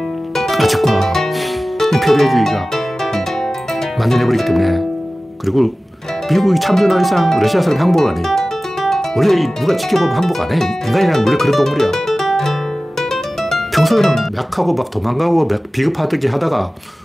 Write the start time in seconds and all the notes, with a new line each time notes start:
Already playing: E3 B3 E4
0.35 G4 B4
0.48 E4 G4
0.61 F#4 A4
0.87 E4 G4
1.02 C4 E4
1.15 D#3 D#4 F#4
1.41 F#3
1.80 F#4 A4
1.93 G4 B4
2.07 F#4 A4
2.19 D#3 D#4 G4
2.46 D#4 F#4
2.72 C3 E4 A4
2.99 B2 E4 G4
3.13 C4 E4
3.26 A2 C4 F#4
3.54 C3
3.68 C4 E4
3.82 B2 B3 D#4
4.11 D#3 D#4 F#4
4.34 E2 E3 G3
4.39 B3 E4
6.02 E2 G3
6.06 B3 E4
6.22 D4
6.35 C4
6.63 D4
6.77 E4
6.91 G4
7.04 F#4
7.17 G4
7.32 E4
7.44 D4
7.64 E2 A3
7.69 C4 E4
7.98 F#4
8.24 G4
8.37 B4
8.51 A4
8.64 F#4
8.77 G4
8.92 F#4
9.04 E4
9.23 D#3 A3
9.27 B3 F#4
9.56 D#4
9.69 E4
9.83 F#4
9.96 G4
10.22 A4
10.35 B4
10.61 F#4
10.81 E3 G3
10.85 B3 G4
11.01 B4
11.14 A4
11.27 C5
11.40 B4
11.53 D5
11.66 C5
11.80 A4
11.93 B4
12.07 A4
12.19 G4
12.39 D3 F3
12.44 B3 A4
12.97 B4
13.11 C5
13.23 D5
13.38 E5
13.51 F5
13.77 E5
13.90 D5
13.97 D3 E3
14.01 G#3 E5
14.17 F5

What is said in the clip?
아, 졌구나. 패배주의가 이 만연해버리기 때문에 그리고 미국이 참전한 이상 러시아 사람이 항복을 안 해요. 원래 누가 지켜보면 항복 안 해. 인간이란 원래 그런 동물이야. 평소에는 약하고 막 도망가고 비겁하게 하다가